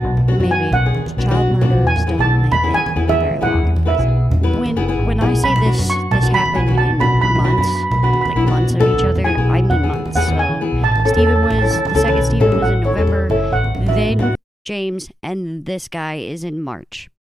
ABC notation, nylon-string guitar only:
X:1
M:4/4
L:1/16
Q:"Swing 16ths" 1/4=134
K:Bdor
V:1 name="Nylon-string guitar"
z2 [B,DF] [B,DF]2 z2 [B,DG]2 z [B,DF] [B,DF]2 z [B,DF]2 | z2 [B,EG] [B,EG]2 z2 [B,EG]2 z [B,EG] [B,EG]2 z [B,EG]2 | z2 [B,EB] [B,EG]2 z2 [B,EB]2 z [B,EG] [B,EG]2 z [B,EG]2 | z2 [B,DF] [B,DF]2 z2 [B,DF]2 z [B,DF] [B,DF]2 z [B,DF]2 |
z2 [B,DF] [B,DF]2 z2 [B,DF]2 z [B,DE] [B,DF]2 z [B,DA]2 | z2 [B,EG] [B,EG]2 z2 [B,EG]2 z [B,EG] [B,EG]2 z [B,EG]2 | z2 [CEA] [CEA]2 z2 [CEA]2 z [CEA] [CEB]2 z [CEA]2 | z2 [CEA] [CEA]2 z [CEA]2 z3 [B,DF]2 z [B,DF]2 |]